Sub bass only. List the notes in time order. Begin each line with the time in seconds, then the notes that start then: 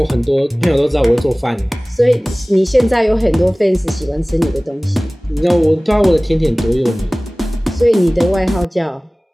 0.10 A#1
0.50 A#2
0.91 A#1
1.18 C2
1.32 A#1
1.59 A#1
1.72 A#1
1.86 A#1
1.99 A#2
2.26 G1
2.67 G1
3.07 G1
3.34 G2
3.75 G1
4.02 A#1
4.15 F1
4.29 F#1
4.42 G1
4.83 G2
5.23 G1
5.50 G2
5.64 G2
5.91 G1
6.04 G1
6.31 D1
6.58 D#1
6.99 D#1
7.39 D#1
7.66 D#2
8.07 F1
8.34 G1
8.47 G#1
8.61 A1